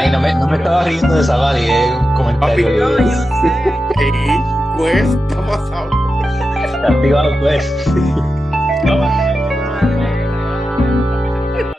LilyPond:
<<
  \new Staff \with { instrumentName = "Clean electric guitar" } { \time 12/8 \key a \mixolydian \tempo 4. = 62 g''4. f''4 a''4 r8 b'8 fis''8 a''4 | b''8 a''2 r8 c'''16 a''16 g''16 a''16 g''16 f''16 c''8 cis''4 | r4 a''16 e''16 d''16 a''16 e''16 d''16 cis''2. r8 | }
  \new Staff \with { instrumentName = "Tonewheel organ" } { \time 12/8 \key a \mixolydian <d' gis' bes' c''>8 <cis' g' a' b'>1~ <cis' g' a' b'>4. | <bes d' gis' c''>8 <cis' g' a'>1~ <cis' g' a'>4. | <d' e' fis' a'>2. <d' gis' bes' b'>8 <cis' g' a' b'>2~ <cis' g' a' b'>8 | }
  \new Staff \with { instrumentName = "Clean electric guitar" } { \time 12/8 \key a \mixolydian r4. <a, g b cis'>8 r2 r8 <a, g b cis'>8 r4 | r4. <a, g b cis'>8 r2 r8 <a, g b cis'>8 r4 | <d fis c' e'>8 r4 <d fis c' e'>8 r4 <a, g b cis'>8 r4 <a, g b cis'>8 r4 | }
  \new Staff \with { instrumentName = "Fingered electric bass" } { \clef bass \time 12/8 \key a \mixolydian e,4. d,4. cis,4. b,,4. | a,,4. g,,4. b,,4. cis,4. | d,4. c,4. a,,4. b,,4. | }
>>